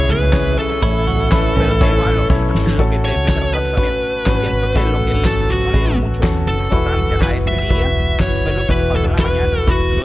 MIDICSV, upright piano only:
0, 0, Header, 1, 2, 480
1, 0, Start_track
1, 0, Key_signature, 3, "major"
1, 0, Tempo, 491763
1, 803, Time_signature, 4, 2, 24, 8
1, 9783, End_track
2, 0, Start_track
2, 0, Title_t, "Upright piano"
2, 0, Program_c, 0, 0
2, 0, Control_c, 0, 64, 127
2, 0, Note_on_c, 0, 49, 67
2, 0, Note_on_c, 0, 61, 76
2, 0, Note_on_c, 0, 64, 72
2, 0, Note_on_c, 0, 68, 68
2, 0, Note_on_c, 0, 73, 84
2, 0, Note_on_c, 0, 76, 83
2, 237, Note_off_c, 0, 61, 0
2, 239, Note_off_c, 0, 64, 0
2, 240, Note_off_c, 0, 68, 0
2, 242, Note_off_c, 0, 76, 0
2, 310, Note_on_c, 0, 61, 73
2, 316, Note_on_c, 0, 64, 67
2, 316, Note_on_c, 0, 68, 65
2, 321, Note_off_c, 0, 73, 0
2, 321, Note_on_c, 0, 73, 82
2, 714, Note_off_c, 0, 61, 0
2, 717, Note_off_c, 0, 64, 0
2, 717, Note_off_c, 0, 68, 0
2, 719, Note_off_c, 0, 73, 0
2, 794, Note_on_c, 0, 61, 71
2, 799, Note_on_c, 0, 64, 66
2, 801, Note_on_c, 0, 45, 64
2, 801, Note_on_c, 0, 69, 65
2, 805, Note_on_c, 0, 73, 77
2, 817, Control_c, 0, 64, 0
2, 822, Note_off_c, 0, 49, 0
2, 972, Control_c, 0, 64, 127
2, 1196, Note_off_c, 0, 61, 0
2, 1198, Note_off_c, 0, 64, 0
2, 1199, Note_off_c, 0, 69, 0
2, 1202, Note_off_c, 0, 73, 0
2, 1274, Note_on_c, 0, 61, 83
2, 1281, Note_on_c, 0, 64, 77
2, 1284, Note_on_c, 0, 69, 78
2, 1285, Note_on_c, 0, 71, 95
2, 1483, Note_off_c, 0, 45, 0
2, 1676, Note_off_c, 0, 61, 0
2, 1679, Note_off_c, 0, 64, 0
2, 1681, Note_off_c, 0, 69, 0
2, 1681, Note_off_c, 0, 71, 0
2, 1762, Note_on_c, 0, 61, 90
2, 1766, Note_on_c, 0, 64, 85
2, 1769, Note_on_c, 0, 69, 80
2, 1772, Note_on_c, 0, 73, 94
2, 2160, Note_off_c, 0, 61, 0
2, 2162, Note_off_c, 0, 64, 0
2, 2163, Note_off_c, 0, 69, 0
2, 2165, Note_off_c, 0, 73, 0
2, 2238, Note_on_c, 0, 61, 82
2, 2241, Note_on_c, 0, 64, 74
2, 2242, Note_on_c, 0, 69, 76
2, 2242, Note_on_c, 0, 76, 67
2, 2249, Note_on_c, 0, 73, 91
2, 2638, Note_off_c, 0, 61, 0
2, 2639, Note_off_c, 0, 64, 0
2, 2640, Note_off_c, 0, 69, 0
2, 2643, Note_off_c, 0, 73, 0
2, 2689, Note_off_c, 0, 76, 0
2, 2717, Note_on_c, 0, 61, 92
2, 2723, Note_on_c, 0, 66, 86
2, 2725, Note_on_c, 0, 45, 64
2, 2730, Note_on_c, 0, 69, 101
2, 2734, Control_c, 0, 64, 0
2, 2888, Control_c, 0, 64, 127
2, 3117, Note_off_c, 0, 61, 0
2, 3121, Note_off_c, 0, 66, 0
2, 3124, Note_off_c, 0, 69, 0
2, 3197, Note_on_c, 0, 61, 61
2, 3201, Note_on_c, 0, 66, 54
2, 3204, Note_on_c, 0, 69, 68
2, 3405, Note_off_c, 0, 45, 0
2, 3597, Note_off_c, 0, 61, 0
2, 3599, Note_off_c, 0, 66, 0
2, 3601, Note_off_c, 0, 69, 0
2, 3675, Note_on_c, 0, 61, 63
2, 3681, Note_on_c, 0, 66, 57
2, 3685, Note_on_c, 0, 71, 69
2, 4077, Note_off_c, 0, 61, 0
2, 4080, Note_off_c, 0, 66, 0
2, 4081, Note_off_c, 0, 71, 0
2, 4157, Note_on_c, 0, 61, 71
2, 4159, Note_on_c, 0, 66, 66
2, 4167, Note_on_c, 0, 71, 77
2, 4558, Note_off_c, 0, 61, 0
2, 4559, Note_off_c, 0, 66, 0
2, 4562, Note_off_c, 0, 71, 0
2, 4639, Note_on_c, 0, 61, 77
2, 4644, Note_on_c, 0, 66, 73
2, 4645, Note_on_c, 0, 57, 53
2, 4650, Note_on_c, 0, 71, 89
2, 5039, Note_off_c, 0, 61, 0
2, 5041, Note_off_c, 0, 66, 0
2, 5044, Note_off_c, 0, 71, 0
2, 5118, Note_on_c, 0, 61, 63
2, 5124, Note_on_c, 0, 66, 57
2, 5129, Note_on_c, 0, 69, 63
2, 5326, Note_off_c, 0, 57, 0
2, 5518, Note_off_c, 0, 61, 0
2, 5521, Note_off_c, 0, 66, 0
2, 5524, Note_off_c, 0, 69, 0
2, 5595, Note_on_c, 0, 61, 62
2, 5598, Note_on_c, 0, 66, 59
2, 5602, Note_on_c, 0, 71, 70
2, 5997, Note_off_c, 0, 61, 0
2, 5998, Note_off_c, 0, 66, 0
2, 6000, Note_off_c, 0, 71, 0
2, 6069, Note_on_c, 0, 61, 77
2, 6076, Note_on_c, 0, 66, 64
2, 6082, Note_on_c, 0, 69, 84
2, 6474, Note_off_c, 0, 61, 0
2, 6477, Note_off_c, 0, 66, 0
2, 6480, Note_off_c, 0, 69, 0
2, 6553, Note_on_c, 0, 64, 77
2, 6556, Note_on_c, 0, 52, 55
2, 6558, Note_on_c, 0, 66, 77
2, 6560, Note_on_c, 0, 71, 82
2, 6575, Control_c, 0, 64, 0
2, 6751, Control_c, 0, 64, 127
2, 6956, Note_off_c, 0, 64, 0
2, 6958, Note_off_c, 0, 66, 0
2, 6959, Note_off_c, 0, 71, 0
2, 7030, Note_on_c, 0, 64, 64
2, 7037, Note_on_c, 0, 66, 57
2, 7039, Note_on_c, 0, 71, 71
2, 7241, Note_off_c, 0, 52, 0
2, 7434, Note_off_c, 0, 64, 0
2, 7438, Note_off_c, 0, 66, 0
2, 7439, Note_off_c, 0, 71, 0
2, 7512, Note_on_c, 0, 64, 62
2, 7517, Note_on_c, 0, 66, 58
2, 7523, Note_on_c, 0, 71, 74
2, 7915, Note_off_c, 0, 64, 0
2, 7918, Note_off_c, 0, 66, 0
2, 7921, Note_off_c, 0, 71, 0
2, 7995, Note_on_c, 0, 64, 62
2, 7998, Note_on_c, 0, 66, 59
2, 8003, Note_on_c, 0, 71, 68
2, 8397, Note_off_c, 0, 64, 0
2, 8398, Note_off_c, 0, 66, 0
2, 8401, Note_off_c, 0, 71, 0
2, 8479, Note_on_c, 0, 64, 77
2, 8483, Note_on_c, 0, 52, 53
2, 8485, Note_on_c, 0, 66, 70
2, 8487, Note_on_c, 0, 71, 82
2, 8879, Note_off_c, 0, 64, 0
2, 8882, Note_off_c, 0, 66, 0
2, 8883, Note_off_c, 0, 71, 0
2, 8958, Note_on_c, 0, 64, 62
2, 8962, Note_on_c, 0, 66, 55
2, 8970, Note_on_c, 0, 71, 64
2, 9165, Note_off_c, 0, 52, 0
2, 9359, Note_off_c, 0, 64, 0
2, 9361, Note_off_c, 0, 66, 0
2, 9365, Note_off_c, 0, 71, 0
2, 9436, Note_on_c, 0, 64, 60
2, 9439, Note_on_c, 0, 66, 54
2, 9447, Note_on_c, 0, 71, 70
2, 9783, Note_off_c, 0, 64, 0
2, 9783, Note_off_c, 0, 66, 0
2, 9783, Note_off_c, 0, 71, 0
2, 9783, End_track
0, 0, End_of_file